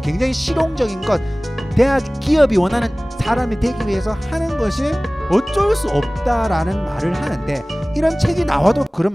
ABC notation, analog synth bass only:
X:1
M:4/4
L:1/16
Q:"Swing 16ths" 1/4=108
K:none
V:1 name="Analog synth bass" clef=bass
^C,,3 C,,3 z ^G,,,3 G,,,3 C,,3 | ^C,,3 C,,3 z ^G,,,3 G,,,3 C,,3 | ^C,,3 C,,3 z ^G,,,3 G,,,3 C,,3 | ^C,,3 C,,3 z ^G,,,3 G,,,3 C,,3 |]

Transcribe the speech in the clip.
굉장히 실용적인 것, 대학 기업이 원하는 사람이 되기 위해서 하는 것이 어쩔 수 없다라는 말을 하는데 이런 책이 나와도 그런